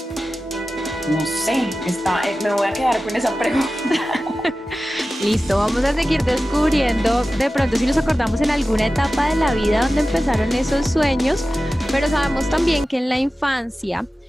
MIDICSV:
0, 0, Header, 1, 8, 480
1, 0, Start_track
1, 0, Key_signature, 1, "minor"
1, 0, Tempo, 344828
1, 1669, Time_signature, 4, 2, 24, 8
1, 17873, End_track
2, 0, Start_track
2, 0, Title_t, "Ambient pad"
2, 0, Program_c, 0, 92
2, 0, Note_on_c, 0, 64, 77
2, 0, Note_on_c, 0, 69, 75
2, 0, Note_on_c, 0, 81, 84
2, 7372, Note_off_c, 0, 69, 0
2, 7373, Note_off_c, 0, 64, 0
2, 7396, Note_off_c, 0, 81, 0
2, 7427, Note_on_c, 0, 71, 75
2, 7428, Note_on_c, 0, 64, 82
2, 7428, Note_on_c, 0, 76, 86
2, 15077, Note_off_c, 0, 76, 0
2, 15110, Note_on_c, 0, 74, 86
2, 17873, Note_off_c, 0, 64, 0
2, 17873, Note_off_c, 0, 71, 0
2, 17873, Note_off_c, 0, 74, 0
2, 17873, End_track
3, 0, Start_track
3, 0, Title_t, "Brass ensemble"
3, 0, Program_c, 1, 61
3, 709, Note_on_c, 1, 55, 88
3, 709, Note_on_c, 1, 64, 82
3, 709, Note_on_c, 1, 71, 97
3, 920, Note_off_c, 1, 55, 0
3, 920, Note_off_c, 1, 64, 0
3, 920, Note_off_c, 1, 71, 0
3, 948, Note_on_c, 1, 64, 93
3, 949, Note_on_c, 1, 55, 96
3, 949, Note_on_c, 1, 71, 113
3, 2360, Note_off_c, 1, 55, 0
3, 2360, Note_off_c, 1, 64, 0
3, 2360, Note_off_c, 1, 71, 0
3, 2388, Note_on_c, 1, 64, 68
3, 2388, Note_on_c, 1, 71, 80
3, 2389, Note_on_c, 1, 55, 73
3, 2517, Note_off_c, 1, 55, 0
3, 2517, Note_off_c, 1, 64, 0
3, 2517, Note_off_c, 1, 71, 0
3, 2868, Note_on_c, 1, 55, 96
3, 2868, Note_on_c, 1, 64, 85
3, 2868, Note_on_c, 1, 71, 105
3, 2997, Note_off_c, 1, 55, 0
3, 2997, Note_off_c, 1, 64, 0
3, 2997, Note_off_c, 1, 71, 0
3, 4549, Note_on_c, 1, 55, 93
3, 4549, Note_on_c, 1, 64, 85
3, 4549, Note_on_c, 1, 71, 101
3, 4760, Note_off_c, 1, 55, 0
3, 4760, Note_off_c, 1, 64, 0
3, 4760, Note_off_c, 1, 71, 0
3, 4788, Note_on_c, 1, 55, 99
3, 4788, Note_on_c, 1, 64, 92
3, 4788, Note_on_c, 1, 71, 107
3, 5509, Note_off_c, 1, 55, 0
3, 5509, Note_off_c, 1, 64, 0
3, 5509, Note_off_c, 1, 71, 0
3, 8388, Note_on_c, 1, 55, 89
3, 8388, Note_on_c, 1, 64, 82
3, 8388, Note_on_c, 1, 71, 104
3, 8600, Note_off_c, 1, 55, 0
3, 8600, Note_off_c, 1, 64, 0
3, 8600, Note_off_c, 1, 71, 0
3, 8628, Note_on_c, 1, 55, 99
3, 8629, Note_on_c, 1, 64, 92
3, 8629, Note_on_c, 1, 71, 111
3, 10040, Note_off_c, 1, 55, 0
3, 10040, Note_off_c, 1, 64, 0
3, 10040, Note_off_c, 1, 71, 0
3, 10068, Note_on_c, 1, 55, 75
3, 10068, Note_on_c, 1, 64, 67
3, 10068, Note_on_c, 1, 71, 81
3, 10197, Note_off_c, 1, 55, 0
3, 10197, Note_off_c, 1, 64, 0
3, 10197, Note_off_c, 1, 71, 0
3, 10549, Note_on_c, 1, 55, 93
3, 10549, Note_on_c, 1, 71, 105
3, 10550, Note_on_c, 1, 64, 87
3, 10677, Note_off_c, 1, 55, 0
3, 10677, Note_off_c, 1, 71, 0
3, 10678, Note_off_c, 1, 64, 0
3, 12228, Note_on_c, 1, 55, 90
3, 12229, Note_on_c, 1, 64, 85
3, 12229, Note_on_c, 1, 71, 100
3, 12440, Note_off_c, 1, 55, 0
3, 12440, Note_off_c, 1, 64, 0
3, 12440, Note_off_c, 1, 71, 0
3, 12468, Note_on_c, 1, 55, 98
3, 12468, Note_on_c, 1, 64, 94
3, 12468, Note_on_c, 1, 71, 111
3, 13880, Note_off_c, 1, 55, 0
3, 13880, Note_off_c, 1, 64, 0
3, 13880, Note_off_c, 1, 71, 0
3, 13909, Note_on_c, 1, 71, 81
3, 13910, Note_on_c, 1, 55, 73
3, 13910, Note_on_c, 1, 64, 68
3, 14037, Note_off_c, 1, 71, 0
3, 14038, Note_off_c, 1, 55, 0
3, 14038, Note_off_c, 1, 64, 0
3, 14388, Note_on_c, 1, 64, 90
3, 14389, Note_on_c, 1, 55, 97
3, 14389, Note_on_c, 1, 71, 105
3, 14517, Note_off_c, 1, 55, 0
3, 14517, Note_off_c, 1, 64, 0
3, 14517, Note_off_c, 1, 71, 0
3, 16069, Note_on_c, 1, 55, 92
3, 16069, Note_on_c, 1, 64, 85
3, 16069, Note_on_c, 1, 71, 100
3, 16280, Note_off_c, 1, 55, 0
3, 16280, Note_off_c, 1, 64, 0
3, 16280, Note_off_c, 1, 71, 0
3, 16309, Note_on_c, 1, 55, 102
3, 16309, Note_on_c, 1, 64, 91
3, 16309, Note_on_c, 1, 71, 111
3, 17720, Note_off_c, 1, 55, 0
3, 17720, Note_off_c, 1, 64, 0
3, 17720, Note_off_c, 1, 71, 0
3, 17749, Note_on_c, 1, 64, 67
3, 17749, Note_on_c, 1, 71, 80
3, 17750, Note_on_c, 1, 55, 75
3, 17873, Note_off_c, 1, 55, 0
3, 17873, Note_off_c, 1, 64, 0
3, 17873, Note_off_c, 1, 71, 0
3, 17873, End_track
4, 0, Start_track
4, 0, Title_t, "Wobble bass"
4, 0, Program_c, 2, 39
4, 7429, Note_on_c, 2, 28, 98
4, 8610, Note_off_c, 2, 28, 0
4, 8630, Note_on_c, 2, 28, 100
4, 8850, Note_off_c, 2, 28, 0
4, 8870, Note_on_c, 2, 31, 95
4, 9570, Note_off_c, 2, 31, 0
4, 9590, Note_on_c, 2, 31, 98
4, 10290, Note_off_c, 2, 31, 0
4, 10549, Note_on_c, 2, 28, 96
4, 11250, Note_off_c, 2, 28, 0
4, 11269, Note_on_c, 2, 28, 96
4, 12450, Note_off_c, 2, 28, 0
4, 12470, Note_on_c, 2, 28, 102
4, 12690, Note_off_c, 2, 28, 0
4, 12709, Note_on_c, 2, 31, 99
4, 13410, Note_off_c, 2, 31, 0
4, 13429, Note_on_c, 2, 31, 100
4, 14130, Note_off_c, 2, 31, 0
4, 14149, Note_on_c, 2, 28, 96
4, 15090, Note_off_c, 2, 28, 0
4, 15109, Note_on_c, 2, 28, 96
4, 16290, Note_off_c, 2, 28, 0
4, 16309, Note_on_c, 2, 28, 96
4, 16530, Note_off_c, 2, 28, 0
4, 16550, Note_on_c, 2, 31, 95
4, 17250, Note_off_c, 2, 31, 0
4, 17270, Note_on_c, 2, 31, 95
4, 17873, Note_off_c, 2, 31, 0
4, 17873, End_track
5, 0, Start_track
5, 0, Title_t, "Impact"
5, 0, Program_c, 3, 103
5, 7429, Note_on_c, 3, 60, 75
5, 9349, Note_off_c, 3, 60, 0
5, 17873, End_track
6, 0, Start_track
6, 0, Title_t, "Reverse cymbal"
6, 0, Program_c, 4, 119
6, 6468, Note_on_c, 4, 60, 75
6, 7429, Note_off_c, 4, 60, 0
6, 17873, End_track
7, 0, Start_track
7, 0, Title_t, "Riser"
7, 0, Program_c, 5, 103
7, 0, Note_on_c, 5, 60, 80
7, 5509, Note_off_c, 5, 60, 0
7, 17873, End_track
8, 0, Start_track
8, 0, Title_t, "Drums"
8, 229, Note_on_c, 9, 42, 78
8, 232, Note_on_c, 9, 38, 109
8, 239, Note_off_c, 9, 42, 0
8, 239, Note_on_c, 9, 42, 84
8, 372, Note_off_c, 9, 38, 0
8, 378, Note_off_c, 9, 42, 0
8, 469, Note_on_c, 9, 42, 64
8, 608, Note_off_c, 9, 42, 0
8, 710, Note_on_c, 9, 42, 75
8, 712, Note_off_c, 9, 42, 0
8, 712, Note_on_c, 9, 42, 89
8, 851, Note_off_c, 9, 42, 0
8, 948, Note_on_c, 9, 42, 62
8, 949, Note_off_c, 9, 42, 0
8, 949, Note_on_c, 9, 42, 89
8, 1063, Note_on_c, 9, 38, 41
8, 1088, Note_off_c, 9, 42, 0
8, 1183, Note_on_c, 9, 42, 90
8, 1189, Note_off_c, 9, 42, 0
8, 1189, Note_on_c, 9, 42, 77
8, 1194, Note_off_c, 9, 38, 0
8, 1194, Note_on_c, 9, 38, 112
8, 1329, Note_off_c, 9, 42, 0
8, 1333, Note_off_c, 9, 38, 0
8, 1427, Note_on_c, 9, 42, 69
8, 1429, Note_off_c, 9, 42, 0
8, 1429, Note_on_c, 9, 42, 86
8, 1554, Note_off_c, 9, 42, 0
8, 1554, Note_on_c, 9, 42, 45
8, 1669, Note_off_c, 9, 42, 0
8, 1669, Note_on_c, 9, 42, 78
8, 1674, Note_off_c, 9, 42, 0
8, 1674, Note_on_c, 9, 42, 99
8, 1814, Note_off_c, 9, 42, 0
8, 1909, Note_on_c, 9, 42, 93
8, 1918, Note_off_c, 9, 42, 0
8, 1918, Note_on_c, 9, 42, 74
8, 2035, Note_on_c, 9, 38, 53
8, 2057, Note_off_c, 9, 42, 0
8, 2149, Note_on_c, 9, 42, 80
8, 2152, Note_off_c, 9, 42, 0
8, 2152, Note_on_c, 9, 42, 84
8, 2153, Note_off_c, 9, 38, 0
8, 2153, Note_on_c, 9, 38, 121
8, 2292, Note_off_c, 9, 38, 0
8, 2292, Note_off_c, 9, 42, 0
8, 2386, Note_on_c, 9, 42, 67
8, 2389, Note_off_c, 9, 42, 0
8, 2389, Note_on_c, 9, 42, 96
8, 2513, Note_on_c, 9, 38, 60
8, 2528, Note_off_c, 9, 42, 0
8, 2614, Note_on_c, 9, 42, 80
8, 2628, Note_off_c, 9, 42, 0
8, 2628, Note_on_c, 9, 42, 77
8, 2652, Note_off_c, 9, 38, 0
8, 2755, Note_off_c, 9, 42, 0
8, 2755, Note_on_c, 9, 42, 40
8, 2867, Note_on_c, 9, 38, 54
8, 2868, Note_off_c, 9, 42, 0
8, 2868, Note_on_c, 9, 42, 90
8, 2875, Note_off_c, 9, 42, 0
8, 2875, Note_on_c, 9, 42, 69
8, 2985, Note_off_c, 9, 38, 0
8, 2985, Note_on_c, 9, 38, 32
8, 3014, Note_off_c, 9, 42, 0
8, 3108, Note_off_c, 9, 38, 0
8, 3108, Note_on_c, 9, 38, 109
8, 3108, Note_on_c, 9, 42, 77
8, 3114, Note_off_c, 9, 42, 0
8, 3114, Note_on_c, 9, 42, 89
8, 3236, Note_off_c, 9, 42, 0
8, 3236, Note_on_c, 9, 42, 42
8, 3247, Note_off_c, 9, 38, 0
8, 3348, Note_off_c, 9, 42, 0
8, 3348, Note_on_c, 9, 42, 93
8, 3351, Note_off_c, 9, 42, 0
8, 3351, Note_on_c, 9, 42, 67
8, 3465, Note_off_c, 9, 42, 0
8, 3465, Note_on_c, 9, 42, 41
8, 3589, Note_off_c, 9, 42, 0
8, 3589, Note_on_c, 9, 42, 83
8, 3592, Note_off_c, 9, 42, 0
8, 3592, Note_on_c, 9, 42, 91
8, 3731, Note_off_c, 9, 42, 0
8, 3829, Note_on_c, 9, 42, 99
8, 3830, Note_off_c, 9, 42, 0
8, 3830, Note_on_c, 9, 42, 67
8, 3969, Note_off_c, 9, 42, 0
8, 4063, Note_on_c, 9, 38, 123
8, 4069, Note_on_c, 9, 42, 85
8, 4202, Note_off_c, 9, 38, 0
8, 4208, Note_off_c, 9, 42, 0
8, 4309, Note_on_c, 9, 42, 100
8, 4311, Note_off_c, 9, 42, 0
8, 4311, Note_on_c, 9, 42, 71
8, 4451, Note_off_c, 9, 42, 0
8, 4536, Note_on_c, 9, 42, 82
8, 4548, Note_off_c, 9, 42, 0
8, 4548, Note_on_c, 9, 42, 83
8, 4688, Note_off_c, 9, 42, 0
8, 4788, Note_on_c, 9, 42, 92
8, 4928, Note_off_c, 9, 42, 0
8, 5026, Note_on_c, 9, 38, 127
8, 5026, Note_on_c, 9, 42, 96
8, 5029, Note_off_c, 9, 42, 0
8, 5029, Note_on_c, 9, 42, 85
8, 5166, Note_off_c, 9, 38, 0
8, 5168, Note_off_c, 9, 42, 0
8, 5269, Note_on_c, 9, 42, 93
8, 5273, Note_off_c, 9, 42, 0
8, 5273, Note_on_c, 9, 42, 70
8, 5385, Note_off_c, 9, 42, 0
8, 5385, Note_on_c, 9, 42, 44
8, 5524, Note_off_c, 9, 42, 0
8, 6949, Note_on_c, 9, 38, 70
8, 7088, Note_off_c, 9, 38, 0
8, 7109, Note_on_c, 9, 38, 86
8, 7248, Note_off_c, 9, 38, 0
8, 7269, Note_on_c, 9, 38, 95
8, 7408, Note_off_c, 9, 38, 0
8, 7420, Note_on_c, 9, 42, 100
8, 7429, Note_off_c, 9, 42, 0
8, 7429, Note_on_c, 9, 36, 123
8, 7429, Note_on_c, 9, 42, 95
8, 7429, Note_on_c, 9, 49, 101
8, 7568, Note_off_c, 9, 36, 0
8, 7568, Note_off_c, 9, 42, 0
8, 7568, Note_off_c, 9, 49, 0
8, 7669, Note_on_c, 9, 36, 62
8, 7669, Note_on_c, 9, 42, 69
8, 7674, Note_off_c, 9, 42, 0
8, 7674, Note_on_c, 9, 42, 77
8, 7808, Note_off_c, 9, 36, 0
8, 7814, Note_off_c, 9, 42, 0
8, 7904, Note_on_c, 9, 42, 94
8, 7909, Note_off_c, 9, 42, 0
8, 7909, Note_on_c, 9, 38, 121
8, 7909, Note_on_c, 9, 42, 98
8, 7914, Note_off_c, 9, 38, 0
8, 7914, Note_on_c, 9, 38, 122
8, 8048, Note_off_c, 9, 42, 0
8, 8054, Note_off_c, 9, 38, 0
8, 8149, Note_on_c, 9, 42, 76
8, 8149, Note_on_c, 9, 46, 83
8, 8288, Note_off_c, 9, 42, 0
8, 8288, Note_off_c, 9, 46, 0
8, 8388, Note_on_c, 9, 42, 99
8, 8396, Note_off_c, 9, 42, 0
8, 8396, Note_on_c, 9, 42, 89
8, 8535, Note_off_c, 9, 42, 0
8, 8629, Note_on_c, 9, 36, 112
8, 8629, Note_on_c, 9, 42, 70
8, 8633, Note_off_c, 9, 42, 0
8, 8633, Note_on_c, 9, 42, 66
8, 8744, Note_on_c, 9, 38, 49
8, 8750, Note_on_c, 9, 40, 53
8, 8768, Note_off_c, 9, 36, 0
8, 8772, Note_off_c, 9, 42, 0
8, 8859, Note_off_c, 9, 38, 0
8, 8859, Note_on_c, 9, 38, 122
8, 8869, Note_off_c, 9, 38, 0
8, 8869, Note_on_c, 9, 38, 118
8, 8869, Note_on_c, 9, 42, 95
8, 8876, Note_off_c, 9, 42, 0
8, 8876, Note_on_c, 9, 42, 91
8, 8889, Note_off_c, 9, 40, 0
8, 9008, Note_off_c, 9, 38, 0
8, 9015, Note_off_c, 9, 42, 0
8, 9109, Note_on_c, 9, 46, 77
8, 9111, Note_on_c, 9, 42, 68
8, 9230, Note_off_c, 9, 42, 0
8, 9230, Note_on_c, 9, 42, 50
8, 9248, Note_off_c, 9, 46, 0
8, 9349, Note_off_c, 9, 42, 0
8, 9349, Note_on_c, 9, 42, 88
8, 9489, Note_off_c, 9, 42, 0
8, 9589, Note_on_c, 9, 42, 69
8, 9593, Note_off_c, 9, 42, 0
8, 9593, Note_on_c, 9, 42, 70
8, 9700, Note_on_c, 9, 38, 54
8, 9732, Note_off_c, 9, 42, 0
8, 9824, Note_on_c, 9, 42, 90
8, 9826, Note_off_c, 9, 38, 0
8, 9826, Note_on_c, 9, 38, 125
8, 9829, Note_off_c, 9, 38, 0
8, 9829, Note_off_c, 9, 42, 0
8, 9829, Note_on_c, 9, 38, 127
8, 9829, Note_on_c, 9, 42, 93
8, 9969, Note_off_c, 9, 38, 0
8, 9969, Note_off_c, 9, 42, 0
8, 10070, Note_on_c, 9, 46, 80
8, 10077, Note_on_c, 9, 42, 78
8, 10189, Note_on_c, 9, 40, 35
8, 10194, Note_on_c, 9, 38, 61
8, 10209, Note_off_c, 9, 46, 0
8, 10216, Note_off_c, 9, 42, 0
8, 10307, Note_on_c, 9, 42, 89
8, 10309, Note_off_c, 9, 42, 0
8, 10309, Note_on_c, 9, 42, 96
8, 10329, Note_off_c, 9, 40, 0
8, 10333, Note_off_c, 9, 38, 0
8, 10431, Note_off_c, 9, 42, 0
8, 10431, Note_on_c, 9, 42, 44
8, 10540, Note_on_c, 9, 38, 48
8, 10544, Note_off_c, 9, 42, 0
8, 10544, Note_on_c, 9, 42, 75
8, 10549, Note_off_c, 9, 42, 0
8, 10549, Note_on_c, 9, 36, 120
8, 10549, Note_on_c, 9, 42, 67
8, 10669, Note_off_c, 9, 38, 0
8, 10669, Note_on_c, 9, 38, 39
8, 10688, Note_off_c, 9, 42, 0
8, 10689, Note_off_c, 9, 36, 0
8, 10789, Note_off_c, 9, 38, 0
8, 10789, Note_on_c, 9, 38, 123
8, 10789, Note_on_c, 9, 42, 97
8, 10792, Note_off_c, 9, 38, 0
8, 10792, Note_off_c, 9, 42, 0
8, 10792, Note_on_c, 9, 38, 124
8, 10792, Note_on_c, 9, 42, 85
8, 10911, Note_off_c, 9, 42, 0
8, 10911, Note_on_c, 9, 42, 45
8, 10931, Note_off_c, 9, 38, 0
8, 11029, Note_on_c, 9, 46, 75
8, 11033, Note_off_c, 9, 42, 0
8, 11033, Note_on_c, 9, 42, 77
8, 11149, Note_off_c, 9, 42, 0
8, 11149, Note_on_c, 9, 42, 44
8, 11168, Note_off_c, 9, 46, 0
8, 11269, Note_on_c, 9, 36, 127
8, 11270, Note_off_c, 9, 42, 0
8, 11270, Note_on_c, 9, 42, 90
8, 11272, Note_off_c, 9, 42, 0
8, 11272, Note_on_c, 9, 42, 92
8, 11408, Note_off_c, 9, 36, 0
8, 11411, Note_off_c, 9, 42, 0
8, 11509, Note_on_c, 9, 36, 66
8, 11509, Note_on_c, 9, 42, 64
8, 11526, Note_off_c, 9, 42, 0
8, 11526, Note_on_c, 9, 42, 75
8, 11649, Note_off_c, 9, 36, 0
8, 11665, Note_off_c, 9, 42, 0
8, 11747, Note_on_c, 9, 38, 117
8, 11750, Note_off_c, 9, 38, 0
8, 11750, Note_on_c, 9, 38, 127
8, 11750, Note_on_c, 9, 42, 93
8, 11758, Note_off_c, 9, 42, 0
8, 11758, Note_on_c, 9, 42, 91
8, 11889, Note_off_c, 9, 38, 0
8, 11897, Note_off_c, 9, 42, 0
8, 11983, Note_on_c, 9, 42, 79
8, 11989, Note_on_c, 9, 46, 77
8, 12122, Note_off_c, 9, 42, 0
8, 12128, Note_off_c, 9, 46, 0
8, 12229, Note_on_c, 9, 42, 92
8, 12230, Note_off_c, 9, 42, 0
8, 12230, Note_on_c, 9, 42, 86
8, 12369, Note_off_c, 9, 42, 0
8, 12464, Note_on_c, 9, 42, 71
8, 12469, Note_off_c, 9, 42, 0
8, 12469, Note_on_c, 9, 42, 63
8, 12470, Note_on_c, 9, 36, 118
8, 12588, Note_on_c, 9, 38, 46
8, 12589, Note_on_c, 9, 40, 51
8, 12608, Note_off_c, 9, 42, 0
8, 12609, Note_off_c, 9, 36, 0
8, 12700, Note_on_c, 9, 42, 87
8, 12706, Note_off_c, 9, 38, 0
8, 12706, Note_on_c, 9, 38, 121
8, 12709, Note_off_c, 9, 38, 0
8, 12709, Note_off_c, 9, 42, 0
8, 12709, Note_on_c, 9, 38, 127
8, 12709, Note_on_c, 9, 42, 93
8, 12729, Note_off_c, 9, 40, 0
8, 12848, Note_off_c, 9, 38, 0
8, 12848, Note_off_c, 9, 42, 0
8, 12949, Note_on_c, 9, 46, 76
8, 12950, Note_on_c, 9, 42, 66
8, 13069, Note_off_c, 9, 42, 0
8, 13069, Note_on_c, 9, 42, 45
8, 13088, Note_off_c, 9, 46, 0
8, 13189, Note_off_c, 9, 42, 0
8, 13189, Note_on_c, 9, 42, 91
8, 13194, Note_off_c, 9, 42, 0
8, 13194, Note_on_c, 9, 42, 97
8, 13333, Note_off_c, 9, 42, 0
8, 13429, Note_on_c, 9, 42, 66
8, 13434, Note_off_c, 9, 42, 0
8, 13434, Note_on_c, 9, 42, 70
8, 13547, Note_on_c, 9, 38, 60
8, 13573, Note_off_c, 9, 42, 0
8, 13667, Note_on_c, 9, 42, 84
8, 13668, Note_off_c, 9, 38, 0
8, 13668, Note_on_c, 9, 38, 109
8, 13669, Note_off_c, 9, 38, 0
8, 13669, Note_off_c, 9, 42, 0
8, 13669, Note_on_c, 9, 38, 127
8, 13669, Note_on_c, 9, 42, 91
8, 13808, Note_off_c, 9, 38, 0
8, 13808, Note_off_c, 9, 42, 0
8, 13909, Note_on_c, 9, 46, 80
8, 13911, Note_on_c, 9, 42, 70
8, 14029, Note_on_c, 9, 38, 61
8, 14029, Note_on_c, 9, 40, 32
8, 14048, Note_off_c, 9, 46, 0
8, 14050, Note_off_c, 9, 42, 0
8, 14149, Note_on_c, 9, 42, 90
8, 14156, Note_off_c, 9, 42, 0
8, 14156, Note_on_c, 9, 42, 91
8, 14168, Note_off_c, 9, 38, 0
8, 14168, Note_off_c, 9, 40, 0
8, 14263, Note_off_c, 9, 42, 0
8, 14263, Note_on_c, 9, 42, 43
8, 14389, Note_off_c, 9, 42, 0
8, 14389, Note_on_c, 9, 36, 113
8, 14389, Note_on_c, 9, 42, 64
8, 14391, Note_off_c, 9, 42, 0
8, 14391, Note_on_c, 9, 42, 67
8, 14398, Note_on_c, 9, 38, 53
8, 14510, Note_off_c, 9, 38, 0
8, 14510, Note_on_c, 9, 38, 34
8, 14529, Note_off_c, 9, 36, 0
8, 14531, Note_off_c, 9, 42, 0
8, 14629, Note_off_c, 9, 38, 0
8, 14629, Note_on_c, 9, 38, 127
8, 14629, Note_on_c, 9, 42, 90
8, 14630, Note_off_c, 9, 38, 0
8, 14630, Note_on_c, 9, 38, 122
8, 14636, Note_off_c, 9, 42, 0
8, 14636, Note_on_c, 9, 42, 97
8, 14746, Note_off_c, 9, 42, 0
8, 14746, Note_on_c, 9, 42, 44
8, 14769, Note_off_c, 9, 38, 0
8, 14857, Note_on_c, 9, 38, 104
8, 14869, Note_on_c, 9, 46, 76
8, 14875, Note_off_c, 9, 42, 0
8, 14875, Note_on_c, 9, 42, 80
8, 14996, Note_off_c, 9, 38, 0
8, 15009, Note_off_c, 9, 46, 0
8, 15014, Note_off_c, 9, 42, 0
8, 15106, Note_on_c, 9, 42, 85
8, 15109, Note_off_c, 9, 42, 0
8, 15109, Note_on_c, 9, 36, 117
8, 15109, Note_on_c, 9, 42, 89
8, 15248, Note_off_c, 9, 42, 0
8, 15249, Note_off_c, 9, 36, 0
8, 15349, Note_on_c, 9, 36, 65
8, 15349, Note_on_c, 9, 42, 65
8, 15350, Note_off_c, 9, 42, 0
8, 15350, Note_on_c, 9, 42, 65
8, 15488, Note_off_c, 9, 36, 0
8, 15489, Note_off_c, 9, 42, 0
8, 15581, Note_on_c, 9, 42, 88
8, 15584, Note_on_c, 9, 38, 121
8, 15590, Note_off_c, 9, 38, 0
8, 15590, Note_off_c, 9, 42, 0
8, 15590, Note_on_c, 9, 38, 122
8, 15590, Note_on_c, 9, 42, 91
8, 15729, Note_off_c, 9, 38, 0
8, 15729, Note_off_c, 9, 42, 0
8, 15827, Note_on_c, 9, 42, 68
8, 15829, Note_on_c, 9, 46, 82
8, 15966, Note_off_c, 9, 42, 0
8, 15968, Note_off_c, 9, 46, 0
8, 16056, Note_on_c, 9, 42, 87
8, 16069, Note_off_c, 9, 42, 0
8, 16069, Note_on_c, 9, 42, 90
8, 16208, Note_off_c, 9, 42, 0
8, 16304, Note_on_c, 9, 42, 66
8, 16309, Note_off_c, 9, 42, 0
8, 16309, Note_on_c, 9, 36, 110
8, 16309, Note_on_c, 9, 42, 63
8, 16429, Note_on_c, 9, 40, 48
8, 16432, Note_on_c, 9, 38, 50
8, 16448, Note_off_c, 9, 36, 0
8, 16448, Note_off_c, 9, 42, 0
8, 16548, Note_off_c, 9, 38, 0
8, 16548, Note_on_c, 9, 38, 115
8, 16549, Note_off_c, 9, 38, 0
8, 16549, Note_on_c, 9, 38, 120
8, 16549, Note_on_c, 9, 42, 89
8, 16550, Note_off_c, 9, 42, 0
8, 16550, Note_on_c, 9, 42, 90
8, 16569, Note_off_c, 9, 40, 0
8, 16689, Note_off_c, 9, 38, 0
8, 16690, Note_off_c, 9, 42, 0
8, 16780, Note_on_c, 9, 42, 72
8, 16789, Note_on_c, 9, 46, 79
8, 16912, Note_off_c, 9, 42, 0
8, 16912, Note_on_c, 9, 42, 48
8, 16928, Note_off_c, 9, 46, 0
8, 17029, Note_off_c, 9, 42, 0
8, 17029, Note_on_c, 9, 42, 91
8, 17034, Note_off_c, 9, 42, 0
8, 17034, Note_on_c, 9, 42, 97
8, 17173, Note_off_c, 9, 42, 0
8, 17270, Note_on_c, 9, 42, 67
8, 17274, Note_off_c, 9, 42, 0
8, 17274, Note_on_c, 9, 42, 72
8, 17387, Note_on_c, 9, 38, 54
8, 17413, Note_off_c, 9, 42, 0
8, 17509, Note_off_c, 9, 38, 0
8, 17509, Note_on_c, 9, 38, 123
8, 17509, Note_on_c, 9, 42, 91
8, 17518, Note_off_c, 9, 38, 0
8, 17518, Note_on_c, 9, 38, 117
8, 17648, Note_off_c, 9, 42, 0
8, 17657, Note_off_c, 9, 38, 0
8, 17747, Note_on_c, 9, 42, 76
8, 17749, Note_on_c, 9, 46, 86
8, 17873, Note_off_c, 9, 42, 0
8, 17873, Note_off_c, 9, 46, 0
8, 17873, End_track
0, 0, End_of_file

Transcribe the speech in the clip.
no sé, eh, me voy a quedar con esa pregunta. Listo, vamos a seguir descubriendo de pronto si nos acordamos en alguna etapa de la vida donde empezaron esos sueños, pero sabemos también que en la infancia